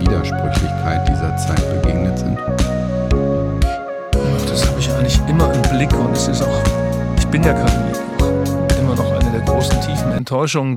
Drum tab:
CC |----------------|------------x---|x---------------|----------------|
HH |----------------|----------------|--x-x-x-x-x-x-x-|x-x-x-x-x-x-x-x-|
CP |----x-------x---|----x-----------|----x-------x---|----x-------x---|
SD |----o------oo---|----o-----------|----o------oo---|----o-------o---|
FT |----------------|----------------|----------o-----|----------o-----|
BD |o---o---o---o-o-|----o---o---o---|o---o---o---o-o-|----o---o---o---|

CC |----------------|
HH |x-x-x-x-x-x-x-x-|
CP |----x-------x---|
SD |----o------oo---|
FT |----------o-----|
BD |o---o---o---o---|